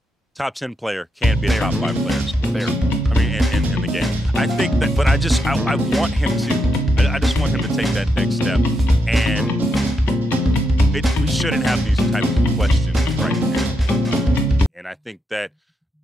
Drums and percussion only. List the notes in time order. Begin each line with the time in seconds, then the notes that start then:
1.23 kick, closed hi-hat, shekere
1.36 shekere
1.47 kick, snare, closed hi-hat, high conga, shekere
1.60 closed hi-hat, high conga, shekere
1.70 closed hi-hat, low conga, shekere
1.85 snare, shekere
1.95 open hi-hat, high conga, low conga, shekere
2.09 snare, closed hi-hat, shekere
2.19 closed hi-hat, shekere
2.32 kick, shekere
2.43 closed hi-hat, shekere
2.57 snare, shekere
2.67 closed hi-hat, high conga, shekere
2.81 kick, high conga, shekere
2.91 closed hi-hat, high conga, low conga, shekere
3.04 kick, shekere
3.15 kick, snare, closed hi-hat, shekere
3.29 shekere
3.39 kick, snare, closed hi-hat, high conga, shekere
3.53 kick, snare, closed hi-hat, high conga, shekere
3.64 closed hi-hat, low conga, shekere
3.78 shekere
3.87 open hi-hat, high conga, low conga, shekere
4.01 snare, closed hi-hat
4.12 closed hi-hat, shekere
4.25 kick, shekere
4.35 snare, closed hi-hat, shekere
4.48 snare, closed hi-hat, shekere
4.59 closed hi-hat, high conga, shekere
4.72 kick, high conga, shekere
4.82 open hi-hat, low conga, shekere
4.96 kick, closed hi-hat, shekere
5.06 kick, snare, closed hi-hat, shekere
5.22 shekere
5.30 kick, snare, closed hi-hat, high conga, shekere
5.44 closed hi-hat, high conga, shekere
5.55 closed hi-hat, low conga, shekere
5.69 shekere
5.79 open hi-hat, high conga, low conga, shekere
5.92 snare, closed hi-hat
6.03 closed hi-hat, shekere
6.16 kick, shekere
6.27 snare, closed hi-hat, low conga, shekere
6.40 snare, shekere
6.50 snare, closed hi-hat, high conga, shekere
6.64 kick, high conga, shekere
6.74 closed hi-hat, high conga, low conga, shekere
6.88 kick, shekere
6.98 kick, closed hi-hat, shekere
7.12 shekere
7.22 kick, snare, closed hi-hat, high conga, shekere
7.35 kick, snare, closed hi-hat, shekere
7.45 closed hi-hat, low conga, shekere
7.58 snare, shekere
7.69 open hi-hat, high conga, low conga, shekere
7.83 snare, closed hi-hat, shekere
7.93 closed hi-hat, shekere
8.07 kick, shekere
8.18 closed hi-hat, shekere
8.31 closed hi-hat, shekere
8.41 closed hi-hat, high conga, shekere
8.55 kick, high conga, shekere
8.65 open hi-hat, high conga, low conga, shekere
8.78 kick, closed hi-hat, shekere
8.89 kick, closed hi-hat, shekere
9.02 shekere
9.12 kick, snare, closed hi-hat, high conga, shekere
9.26 closed hi-hat, high conga, shekere
9.36 closed hi-hat, shekere
9.49 shekere
9.59 open hi-hat, high conga, low conga, shekere
9.72 snare, closed hi-hat, shekere
9.83 snare, closed hi-hat, high conga, shekere
9.97 kick, shekere
10.07 closed hi-hat, shekere
10.21 shekere
10.32 closed hi-hat, high conga, shekere
10.45 kick, high conga, shekere
10.55 closed hi-hat, high conga, low conga, shekere
10.69 kick, shekere
10.78 kick, closed hi-hat, shekere
10.92 shekere
11.03 kick, snare, closed hi-hat, high conga, shekere
11.16 kick, closed hi-hat, shekere
11.27 closed hi-hat, shekere
11.41 shekere
11.51 open hi-hat, high conga, low conga, shekere
11.65 snare, closed hi-hat, shekere
11.75 snare, closed hi-hat, shekere
11.89 kick, shekere
11.99 snare, closed hi-hat, low conga, shekere
12.12 closed hi-hat, shekere
12.23 snare, closed hi-hat, high conga, shekere
12.37 kick, high conga, shekere
12.47 open hi-hat, low conga, shekere
12.60 kick, snare, closed hi-hat, shekere
12.71 kick, closed hi-hat, shekere
12.84 shekere
12.94 kick, snare, closed hi-hat, high conga, shekere
13.07 snare, closed hi-hat, shekere
13.17 snare, closed hi-hat, low conga, shekere
13.31 snare, shekere
13.41 open hi-hat, high conga, low conga, shekere
13.55 snare, closed hi-hat, shekere
13.65 closed hi-hat, shekere
13.78 kick, snare, shekere
13.88 snare, closed hi-hat, shekere
14.02 snare, shekere
14.12 snare, closed hi-hat, high conga, shekere
14.25 kick, high conga, shekere
14.35 closed hi-hat, high conga, low conga, shekere
14.49 kick, shekere
14.59 kick, closed hi-hat, shekere